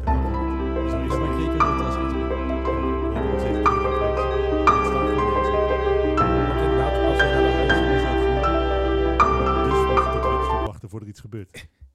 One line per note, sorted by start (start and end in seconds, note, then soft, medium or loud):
0.00 0.10 C4 soft
0.00 0.10 G4 soft
0.00 0.10 A4 soft
0.00 0.10 D5 medium
0.07 6.21 C2 medium
0.07 1.58 C2 soft
0.07 0.15 C4 medium
0.07 3.12 E4 medium
0.07 0.32 A5 medium
0.21 0.53 C4 soft
0.21 0.29 E4 soft
0.34 0.42 E4 soft
0.34 1.07 B5 medium
0.41 0.69 E4 soft
0.48 0.55 C4 medium
0.59 0.87 G4 soft
0.73 0.80 E4 soft
0.73 1.04 C5 soft
0.86 0.94 C4 medium
0.93 1.21 E5 soft
1.00 1.07 G4 soft
1.10 1.20 E4 medium
1.10 1.39 C5 soft
1.10 1.58 C6 medium
1.25 1.32 C4 medium
1.25 1.55 G4 soft
1.38 1.45 G4 medium
1.46 1.73 E4 soft
1.60 3.12 C2 medium
1.60 1.70 C4 medium
1.60 2.60 D6 medium
1.75 1.83 E4 soft
1.80 2.07 C4 soft
1.89 1.97 E4 medium
1.96 2.24 E4 soft
2.01 2.09 C4 medium
2.14 2.41 G4 medium
2.26 2.34 E4 soft
2.30 2.58 C5 medium
2.39 2.47 C4 medium
2.50 2.59 G4 medium
2.50 2.76 E5 soft
2.65 2.73 E4 medium
2.65 2.93 C5 medium
2.65 3.12 C6 medium
2.77 2.85 C4 medium
2.82 3.09 G4 medium
2.90 2.98 G4 medium
3.02 3.17 E4 medium
3.16 4.65 C2 medium
3.16 6.15 G4 medium
3.16 3.24 G#4 medium
3.29 3.60 C4 medium
3.29 3.37 C5 medium
3.42 3.49 C5 medium
3.50 3.77 D#4 medium
3.55 3.62 G#4 medium
3.66 3.94 G4 medium
3.66 4.13 D6 medium
3.80 3.87 C5 medium
3.84 4.11 C5 medium
3.91 3.99 G#4 medium
4.01 4.28 D#5 medium
4.01 4.12 D#5 medium
4.17 4.45 C5 medium
4.17 4.25 C5 medium
4.17 4.65 D#6 medium
4.31 4.61 G4 medium
4.31 4.38 G#4 loud
4.44 4.51 D#5 medium
4.52 4.79 D#4 medium
4.67 6.15 C2 medium
4.67 4.77 G#4 loud
4.67 5.15 D6 loud
4.81 4.89 C5 medium
4.86 5.13 C4 medium
4.94 5.02 C5 medium
5.02 5.29 D#4 medium
5.07 5.14 G#4 loud
5.18 5.46 G4 medium
5.18 6.15 C6 loud
5.32 5.39 C5 medium
5.36 5.62 C5 medium
5.45 5.52 G#4 loud
5.53 5.80 D#5 medium
5.53 5.64 D#5 medium
5.69 5.76 C5 medium
5.69 5.96 C5 medium
5.81 5.89 G#4 loud
5.86 6.13 G4 medium
5.94 6.02 D#5 medium
6.04 6.20 D#4 medium
6.17 9.23 B1 medium
6.17 7.67 B1 medium
6.17 6.27 E4 loud
6.17 9.19 G4 medium
6.17 7.15 E6 loud
6.32 6.39 G4 medium
6.37 6.63 D4 medium
6.44 6.52 G4 medium
6.54 6.80 E4 medium
6.54 6.64 E4 loud
6.71 6.97 G4 medium
6.82 6.89 G4 medium
6.86 7.13 D5 medium
6.95 7.02 E4 loud
7.04 7.30 E5 medium
7.09 7.16 B4 medium
7.19 7.28 G4 medium
7.19 7.47 D5 medium
7.19 7.66 G6 loud
7.33 7.40 E4 loud
7.38 7.64 G4 medium
7.45 7.53 B4 medium
7.53 7.80 E4 medium
7.69 9.18 B1 medium
7.69 7.77 E4 loud
7.69 8.41 G6 loud
7.82 7.90 G4 medium
7.87 8.14 D4 medium
7.96 8.03 G4 medium
8.03 8.30 E4 medium
8.03 8.14 E4 loud
8.21 8.48 G4 medium
8.33 8.40 G4 medium
8.37 8.64 D5 medium
8.43 8.53 E4 loud
8.43 8.92 E6 loud
8.54 8.81 E5 medium
8.59 8.67 B4 medium
8.71 8.80 G4 medium
8.71 8.98 D5 medium
8.85 8.92 E4 medium
8.85 9.15 G4 medium
8.98 9.05 B4 medium
9.06 9.23 E4 medium
9.20 10.67 C2 medium
9.20 10.23 G4 medium
9.20 9.31 A4 medium
9.20 9.45 D6 loud
9.37 9.67 C4 medium
9.37 9.44 C5 medium
9.46 9.56 C5 medium
9.46 9.71 E6 medium
9.55 9.83 E4 medium
9.60 9.68 A4 medium
9.71 10.01 G4 medium
9.71 9.96 C6 medium
9.87 9.95 C5 medium
9.87 10.18 C5 medium
9.97 10.07 A4 medium
9.97 10.23 D6 medium
10.06 10.36 E5 medium
10.13 10.21 E5 medium
10.23 10.54 C5 medium
10.23 10.34 C5 medium
10.23 10.49 C6 medium
10.27 10.67 G4 medium
10.39 10.67 G4 medium
10.39 10.48 A4 medium
10.49 10.67 A5 medium
10.54 10.62 E5 medium
10.61 10.67 E4 soft